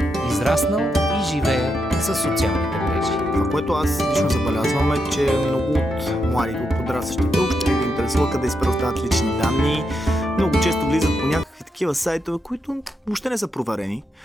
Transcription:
0.00 0.29 G2 medium
0.00 0.77 D3 medium
0.00 0.99 C4 medium
0.00 0.34 A4 medium
0.00 0.45 D5 medium
0.00 djembe slap medium
0.00 djembe bass medium
0.14 0.94 G4 medium
0.14 0.30 C5 medium
0.24 djembe tone soft
0.30 1.48 G2 medium
0.30 0.46 B4 medium
0.30 djembe slap medium
0.46 1.56 D5 medium
0.46 0.95 D5 medium
0.46 djembe bass medium
0.62 1.66 E5 medium
0.62 djembe slap medium
0.62 djembe tone medium
0.78 1.48 D3 medium
0.94 1.48 G4 medium
0.94 1.44 G5 loud
0.94 djembe slap medium
0.94 djembe bass medium
1.04 djembe tone soft
1.10 1.73 B3 medium
1.27 djembe slap medium
1.35 djembe slap soft
1.35 djembe tone soft
1.42 2.23 A2 medium
1.42 1.91 E5 medium
1.42 2.31 F#5 medium
1.42 djembe slap soft
1.42 djembe bass medium
1.51 2.37 G5 medium
1.51 djembe slap soft
1.58 2.45 A5 medium
1.58 djembe slap medium
1.67 1.90 C5 medium
1.74 1.98 D5 medium
1.74 djembe slap soft
1.74 djembe tone medium
1.83 2.06 E5 medium
1.83 djembe slap soft
1.90 2.71 E3 medium
1.90 2.55 C5 medium
1.90 2.41 E5 medium
1.90 djembe slap medium
1.90 djembe bass medium
1.99 2.15 D5 medium
2.07 2.24 E5 medium
2.15 2.47 D5 medium
2.15 djembe tone soft
2.24 3.40 A2 medium
2.24 2.40 E5 medium
2.24 djembe slap medium
2.31 2.86 F#5 medium
2.39 3.16 A4 medium
2.39 3.43 E5 medium
2.39 djembe bass medium
2.48 3.50 D5 medium
2.55 3.74 C5 medium
2.55 djembe slap medium
2.55 djembe tone medium
2.64 3.08 B4 medium
2.72 3.40 E3 medium
2.72 2.88 A4 medium
2.80 2.95 G4 medium
2.87 4.20 A4 medium
2.87 djembe slap medium
2.87 djembe bass medium
2.95 3.10 G4 medium
2.95 djembe tone medium
3.02 4.82 C4 medium
3.02 3.18 F#4 medium
3.11 3.26 G4 medium
3.19 3.40 F#4 medium
3.19 djembe slap medium
3.26 3.98 G4 medium
3.26 djembe slap soft
3.26 djembe tone soft
3.34 4.14 G2 medium
3.34 djembe slap soft
3.34 djembe bass medium
3.51 4.32 D5 medium
3.51 djembe slap medium
3.68 djembe slap soft
3.68 djembe tone medium
3.76 djembe slap soft
3.83 4.62 D3 medium
3.83 djembe slap medium
3.83 djembe bass medium
3.98 4.79 G4 medium
3.98 4.14 D5 medium
4.07 djembe tone soft
4.15 5.32 G2 medium
4.15 4.20 D5 loud
4.15 djembe slap medium
4.30 4.63 B4 medium
4.30 5.43 D5 medium
4.30 djembe bass medium
4.47 5.44 E5 medium
4.47 djembe slap medium
4.47 djembe tone medium
4.63 5.32 D3 medium
4.63 4.93 A4 medium
4.80 6.21 G4 medium
4.80 djembe slap medium
4.80 djembe bass medium
4.87 djembe tone medium
4.96 6.83 B3 medium
4.96 5.07 G4 medium
5.05 5.10 C5 medium
5.11 5.28 B4 medium
5.11 djembe slap medium
5.19 djembe tone medium
5.27 6.06 A2 medium
5.27 6.87 C5 medium
5.27 djembe bass medium
5.43 6.23 E5 medium
5.43 djembe slap medium
5.59 djembe slap soft
5.59 djembe tone medium
5.75 6.53 E3 medium
5.75 djembe slap medium
5.75 djembe bass medium
5.91 6.70 A4 medium
5.98 djembe tone medium
6.06 7.24 A2 medium
6.06 djembe slap medium
6.23 7.27 E5 medium
6.23 djembe slap soft
6.23 djembe bass medium
6.31 djembe slap soft
6.38 7.24 F#5 medium
6.38 djembe slap medium
6.38 djembe tone medium
6.54 7.24 E3 medium
6.70 7.98 A4 medium
6.70 djembe slap medium
6.70 djembe bass medium
6.79 djembe tone medium
6.86 8.54 C4 medium
7.02 djembe slap medium
7.10 djembe tone medium
7.18 9.16 G2 medium
7.18 djembe slap medium
7.18 djembe bass medium
7.34 7.67 B4 loud
7.34 8.44 D5 medium
7.50 djembe slap medium
7.50 djembe tone medium
7.66 9.16 D3 medium
7.66 8.16 G4 medium
7.66 9.08 G4 medium
7.66 djembe bass medium
7.82 djembe slap medium
7.98 9.30 A4 medium
7.98 djembe slap soft
7.98 djembe tone medium
8.14 8.63 G3 medium
8.14 8.31 E4 medium
8.14 djembe slap medium
8.14 djembe bass medium
8.32 9.50 C5 medium
8.47 9.71 B4 medium
8.47 djembe slap medium
8.47 djembe tone medium
8.63 9.16 G3 medium
8.63 9.12 G4 medium
8.63 djembe bass medium
8.79 9.91 D5 medium
8.79 djembe slap medium
8.87 djembe slap soft
8.95 djembe tone medium
9.04 djembe slap soft
9.11 11.07 A2 medium
9.11 9.41 A4 medium
9.11 djembe slap medium
9.11 djembe bass medium
9.27 10.31 E5 medium
9.43 9.88 C5 medium
9.43 djembe slap medium
9.43 djembe tone medium
9.58 11.07 E3 medium
9.58 10.90 A4 medium
9.58 djembe bass medium
9.74 djembe slap medium
9.90 10.44 B4 medium
9.90 djembe slap soft
9.90 djembe tone medium
10.07 10.53 A3 medium
10.07 djembe slap medium
10.07 djembe bass medium
10.22 11.19 D5 medium
10.38 11.43 C5 medium
10.38 djembe slap medium
10.38 djembe tone medium
10.53 11.43 A3 medium
10.53 10.98 A4 medium
10.53 djembe bass medium
10.70 11.43 E5 medium
10.70 djembe slap medium
10.79 djembe slap soft
10.87 djembe tone medium
10.95 djembe slap soft
11.02 11.43 G2 medium
11.02 11.31 B4 loud
11.02 djembe slap medium
11.02 djembe bass medium
11.19 11.43 D5 medium
11.32 11.43 B4 medium
11.32 djembe slap medium
11.32 djembe tone medium

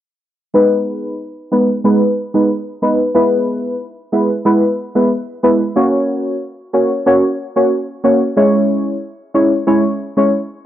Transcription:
0.54 1.14 G#3 medium
0.54 1.14 B3 medium
0.54 1.14 D#4 medium
0.54 1.15 B4 loud
1.52 1.69 G#3 medium
1.52 1.69 B3 medium
1.52 1.69 D#4 medium
1.52 1.69 B4 medium
1.84 2.02 G#3 loud
1.84 2.02 B3 medium
1.84 2.02 D#4 medium
1.84 2.02 B4 loud
2.34 2.50 G#3 medium
2.34 2.50 B3 medium
2.34 2.50 D#4 medium
2.34 2.50 B4 medium
2.82 2.99 G#3 medium
2.82 3.00 B3 medium
2.82 3.00 D#4 medium
2.82 3.00 B4 medium
3.14 3.75 G#3 medium
3.14 3.75 B3 medium
3.14 3.75 E4 medium
3.14 3.75 B4 loud
4.12 4.30 G#3 medium
4.12 4.30 B3 medium
4.12 4.30 E4 medium
4.12 4.30 B4 medium
4.45 4.62 G#3 medium
4.45 4.62 B3 medium
4.45 4.63 E4 medium
4.45 4.63 B4 loud
4.95 5.10 G#3 medium
4.95 5.11 B3 medium
4.95 5.11 E4 medium
4.95 5.11 B4 medium
5.43 5.60 G#3 medium
5.43 5.60 B3 medium
5.43 5.61 E4 medium
5.43 5.61 B4 medium
5.76 6.36 A#3 loud
5.76 6.36 C#4 medium
5.76 6.36 F#4 medium
5.76 6.36 C#5 loud
6.73 6.91 A#3 medium
6.73 6.91 C#4 medium
6.73 6.91 F#4 medium
6.73 6.91 C#5 medium
7.06 7.23 A#3 medium
7.06 7.23 C#4 medium
7.06 7.24 F#4 medium
7.06 7.24 C#5 loud
7.56 7.71 A#3 medium
7.56 7.71 C#4 medium
7.56 7.71 F#4 medium
7.56 7.72 C#5 medium
8.04 8.21 A#3 medium
8.04 8.21 C#4 medium
8.04 8.21 F#4 medium
8.04 8.21 C#5 medium
8.36 8.97 G#3 loud
8.36 8.97 C#4 medium
8.36 8.97 E4 medium
8.36 8.97 C#5 loud
9.34 9.52 G#3 medium
9.34 9.52 C#4 medium
9.34 9.52 E4 medium
9.34 9.52 C#5 medium
9.67 9.84 G#3 medium
9.67 9.84 C#4 medium
9.67 9.84 E4 medium
9.67 9.84 C#5 loud
10.17 10.32 G#3 medium
10.17 10.32 C#4 medium
10.17 10.32 E4 medium
10.17 10.32 C#5 medium

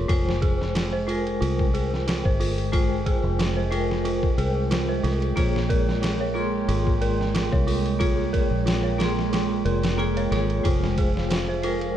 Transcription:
0.00 0.11 A#3 medium
0.00 0.08 F4 loud
0.00 0.09 F4 medium
0.00 0.12 G#4 medium
0.00 0.10 A#4 loud
0.00 0.11 C#5 medium
0.00 0.11 C6 medium
0.08 1.38 F1 medium
0.08 1.04 G#3 medium
0.08 10.66 G#3 medium
0.08 0.40 F4 loud
0.08 1.05 F4 medium
0.08 1.05 C5 medium
0.08 10.66 G5 medium
0.08 1.05 G5 medium
0.08 kick loud
0.08 ride medium
0.29 snare soft
0.42 0.74 G#4 loud
0.42 kick medium
0.42 ride medium
0.61 snare soft
0.75 0.91 F4 medium
0.75 snare loud
0.75 ride medium
0.93 1.07 C5 medium
1.07 2.69 G#3 medium
1.07 1.18 F4 medium
1.07 2.69 F4 medium
1.07 2.70 A#4 medium
1.07 2.70 G5 medium
1.07 ride medium
1.27 ride soft
1.41 2.22 C2 medium
1.41 1.72 F4 loud
1.41 ride medium
1.59 kick medium
1.74 2.05 G#4 medium
1.74 ride medium
1.94 snare soft
2.07 2.23 F4 medium
2.07 snare loud
2.07 ride medium
2.25 3.21 G1 medium
2.25 2.40 C5 medium
2.25 kick loud
2.40 2.50 F4 loud
2.40 open hi-hat medium
2.58 ride soft
2.72 3.68 G#3 medium
2.72 3.68 F4 medium
2.72 3.04 F4 loud
2.72 3.69 C5 medium
2.72 3.69 G5 medium
2.72 kick loud
2.72 ride medium
3.06 3.38 G#4 loud
3.06 kick medium
3.06 ride medium
3.24 4.35 F1 medium
3.39 3.55 F4 medium
3.39 snare loud
3.39 ride medium
3.57 3.71 C5 medium
3.70 5.32 G#3 medium
3.70 5.33 F4 medium
3.70 3.82 F4 medium
3.70 5.34 A#4 medium
3.70 5.33 G5 medium
3.70 ride medium
3.91 snare soft
4.05 4.36 F4 medium
4.05 ride medium
4.23 kick medium
4.38 5.01 C2 medium
4.38 4.69 G#4 medium
4.38 ride medium
4.71 4.87 F4 medium
4.71 snare loud
4.71 ride medium
4.89 5.03 C5 medium
5.03 5.33 C2 medium
5.03 5.14 F4 loud
5.03 snare soft
5.03 ride medium
5.22 ride soft
5.36 6.66 A#1 medium
5.36 6.32 A#3 medium
5.36 5.68 F4 medium
5.36 6.32 F4 medium
5.36 6.32 G#4 medium
5.36 6.33 C#5 medium
5.36 kick loud
5.36 ride medium
5.56 snare medium
5.69 6.01 A#4 loud
5.69 kick medium
5.69 ride medium
5.89 snare soft
6.02 6.18 F4 medium
6.02 snare loud
6.02 ride medium
6.20 6.35 C#5 medium
6.34 7.96 A#3 medium
6.34 7.96 F4 medium
6.34 6.45 F4 medium
6.34 7.97 G#4 medium
6.34 7.97 C6 medium
6.68 7.49 G#1 medium
6.68 7.00 F4 loud
6.68 ride medium
6.87 kick medium
7.01 7.33 A#4 loud
7.01 ride medium
7.21 snare soft
7.34 7.51 F4 medium
7.34 snare loud
7.34 ride medium
7.52 8.48 C2 medium
7.52 7.67 C#5 medium
7.52 kick loud
7.67 7.77 F4 loud
7.67 open hi-hat medium
7.86 ride soft
7.99 8.95 A#3 medium
7.99 8.32 F4 loud
7.99 8.95 F4 medium
7.99 8.96 G#4 medium
7.99 8.96 C#5 medium
7.99 kick loud
7.99 ride medium
8.33 8.65 A#4 loud
8.33 kick medium
8.33 ride medium
8.51 9.62 A#1 medium
8.66 8.82 F4 medium
8.66 snare loud
8.66 ride medium
8.83 8.98 C#5 medium
8.98 9.95 A#3 medium
8.98 9.09 F4 medium
8.98 9.95 F4 medium
8.98 9.95 G#4 medium
8.98 9.96 C6 medium
8.98 snare medium
8.98 ride medium
9.19 snare soft
9.33 9.64 F4 loud
9.33 snare medium
9.33 ride medium
9.65 10.28 F1 medium
9.65 9.97 A#4 medium
9.65 ride medium
9.83 snare loud
9.83 ride medium
9.98 10.15 A#3 medium
9.98 10.15 F4 medium
9.98 10.15 G#4 medium
9.98 10.15 G5 loud
10.17 10.31 C#5 medium
10.17 ride medium
10.31 10.61 G#1 loud
10.31 10.48 A#3 medium
10.31 10.48 F4 medium
10.31 10.42 F4 loud
10.31 10.48 G#4 medium
10.31 10.48 C#5 medium
10.31 snare soft
10.31 ride medium
10.50 ride soft
10.63 11.93 F1 loud
10.63 11.96 F3 medium
10.63 11.59 G#3 medium
10.63 11.59 F4 medium
10.63 10.96 F4 loud
10.63 11.60 C5 medium
10.63 11.96 F5 medium
10.63 11.60 G5 medium
10.63 kick loud
10.63 ride medium
10.84 snare medium
10.98 11.29 G#4 loud
10.98 kick medium
10.98 ride medium
11.17 snare soft
11.31 11.47 F4 medium
11.31 snare loud
11.31 ride medium
11.49 11.63 C5 medium
11.63 11.96 G#3 medium
11.63 11.96 F4 medium
11.63 11.74 F4 loud
11.63 11.96 A#4 medium
11.63 11.96 G5 medium
11.63 ride medium
11.81 ride soft

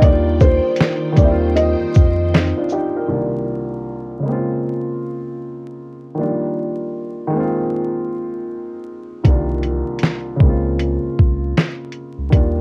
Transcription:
0.00 0.60 D#2 loud
0.00 1.11 D#3 medium
0.00 3.07 D#3 medium
0.00 1.14 G3 medium
0.00 1.17 A#3 medium
0.00 1.16 D5 medium
0.00 0.42 D5 medium
0.00 1.16 G5 medium
0.00 kick loud
0.00 closed hi-hat medium
0.05 1.19 D4 medium
0.05 0.12 D#4 medium
0.12 1.23 F4 medium
0.40 1.20 C5 medium
0.40 kick medium
0.40 shaker soft
0.76 closed hi-hat medium
0.81 snare loud
1.12 3.03 D#3 medium
1.12 3.05 G3 medium
1.17 1.75 D#2 loud
1.17 3.07 A#3 medium
1.17 3.08 C5 medium
1.17 1.26 D5 medium
1.17 3.08 G5 medium
1.17 kick loud
1.17 closed hi-hat soft
1.17 shaker soft
1.22 2.33 C4 medium
1.22 1.29 E4 medium
1.31 2.38 F4 medium
1.56 2.29 D#5 medium
1.56 closed hi-hat medium
1.80 1.86 F2 soft
1.94 2.53 F2 loud
1.94 kick medium
1.94 shaker soft
2.34 2.56 C4 medium
2.34 2.56 D#4 medium
2.34 snare loud
2.34 closed hi-hat medium
2.57 2.71 D4 medium
2.57 2.71 F4 medium
2.69 2.94 D#4 medium
2.69 2.94 G4 medium
2.69 shaker soft
2.96 3.32 G4 medium
2.96 3.32 A#4 medium
3.08 4.24 C2 medium
3.08 4.25 D#3 medium
3.08 4.25 G3 medium
3.08 4.24 A#3 medium
3.13 4.27 D4 soft
3.13 4.27 F4 medium
4.19 6.11 C#3 medium
4.19 6.12 G#3 medium
4.26 6.14 A#3 medium
4.26 6.15 C4 medium
4.32 6.17 F4 medium
6.15 7.26 D#3 medium
6.15 6.25 F3 soft
6.15 7.32 A#3 medium
6.19 7.36 G3 medium
6.19 7.34 D4 medium
6.19 7.35 F4 medium
7.27 9.19 D#3 medium
7.27 9.20 G#3 medium
7.34 9.22 A#3 medium
7.34 9.23 C4 medium
7.40 9.25 F4 medium
9.24 10.40 C2 medium
9.24 9.83 C2 loud
9.24 9.33 D3 soft
9.24 10.41 G3 medium
9.24 10.41 A#3 medium
9.24 kick loud
9.24 closed hi-hat medium
9.29 10.44 D#3 medium
9.29 10.42 D4 medium
9.29 10.43 F4 medium
9.63 closed hi-hat soft
9.99 closed hi-hat medium
10.03 snare medium
10.36 12.27 C#3 medium
10.36 12.29 G#3 medium
10.40 10.98 C#2 medium
10.40 12.30 A#3 medium
10.40 kick medium
10.46 12.32 C4 soft
10.46 12.33 F4 medium
10.79 closed hi-hat medium
11.03 11.09 C#2 soft
11.19 11.54 C#2 medium
11.19 kick medium
11.57 snare loud
11.57 closed hi-hat medium
11.92 closed hi-hat soft
12.18 12.32 C#2 medium
12.30 12.60 D#2 loud
12.30 12.60 D#3 medium
12.30 12.60 G3 medium
12.30 12.60 A#3 medium
12.30 kick loud
12.30 closed hi-hat medium
12.35 12.60 D4 medium
12.35 12.60 F4 medium

